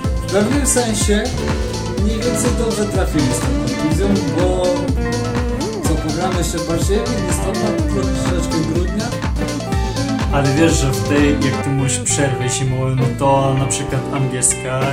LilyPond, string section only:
\new Staff \with { instrumentName = "String section" } { \time 4/4 \key d \dorian \tempo 4 = 124 << { <a c'>1 | <g d'>1~ | <g d'>1 | <c' d'>1~ |
<c' d'>1 | a1 | } \\ { e1~ | e1~ | e1 | f1~ |
f1 | g1 | } >> }